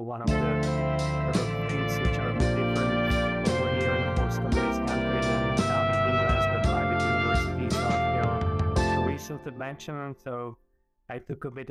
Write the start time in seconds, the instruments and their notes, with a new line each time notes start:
0.24 fingered electric bass D2, tine electric piano D3 A3 D4 E5, kick, closed hi-hat
0.28 tonewheel organ D3 F3 C4 E5, tine electric piano F3 C5, horn section C4 F4 A4, tambourine
0.63 horn section E4 F4 C5, closed hi-hat, tambourine
0.99 closed hi-hat, tambourine
1.33 fingered electric bass A1, horn section F4 A4 D5, snare, closed hi-hat, tambourine
1.69 closed hi-hat
2.05 fingered electric bass A1, kick, closed hi-hat
2.36 fingered electric bass A#1, tine electric piano A#2 A#3 D4 F4, tonewheel organ A#3 G4, kick, closed hi-hat
2.41 horn section F4 G4 D5, tine electric piano G4 C5, tambourine
2.75 closed hi-hat, tambourine
3.10 kick, closed hi-hat, tambourine
3.45 fingered electric bass F1, horn section F4 G4 C5, snare, closed hi-hat, tambourine
3.81 closed hi-hat
4.17 fingered electric bass A#1, kick, closed hi-hat
4.49 fingered electric bass C2, tonewheel organ E3 A#3, tine electric piano A#3 C4, kick, closed hi-hat, tambourine
4.53 tine electric piano C3 E4 G4 C5, horn section E4 G4 A#4
4.87 horn section G4 A#4 D5, closed hi-hat, tambourine
5.22 closed hi-hat, tambourine
5.57 fingered electric bass G1, horn section G4 A#4 E5, snare, closed hi-hat, tambourine
5.93 closed hi-hat
6.29 fingered electric bass G1, kick, closed hi-hat
6.61 fingered electric bass F1, tonewheel organ F3 A3 D4, tine electric piano G3 D4 F4, kick, closed hi-hat
6.65 tine electric piano A3 G4 C5, horn section A4 D5 F5, tambourine
7.00 closed hi-hat, tambourine
7.34 kick, closed hi-hat, tambourine
7.70 fingered electric bass E1, horn section A4 D5 F5, snare, tambourine
7.89 snare
8.23 mid tom
8.41 fingered electric bass G1, floor tom
8.59 floor tom
8.76 fingered electric bass F1, tine electric piano F2 A3 D4 F4 G4 C5, tonewheel organ F3 A3 D4 G4, horn section A5, kick, crash, tambourine